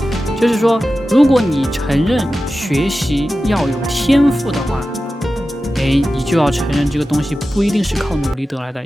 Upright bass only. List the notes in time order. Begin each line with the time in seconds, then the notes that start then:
Already playing: F1
0.27 D2
0.82 F1
1.24 F1
1.64 F1
2.07 F1
2.47 D2
3.02 A#1
3.45 A#1
3.85 A#1
4.28 A#1
4.67 F1
5.22 A#1
5.64 A#1
6.05 A#1
6.47 A#1
6.87 A#2
7.42 F1
7.85 F1
8.24 F1